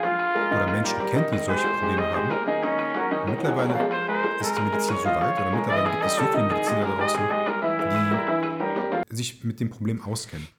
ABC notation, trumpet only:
X:1
M:4/4
L:1/8
Q:1/4=186
K:Ab
V:1 name="Trumpet"
F6 z2 | z c3 e c B A | D4 z4 | c c2 B3 d e |
d2 z e A e =A e | A e B e A e B =E- | =E4- E z3 |]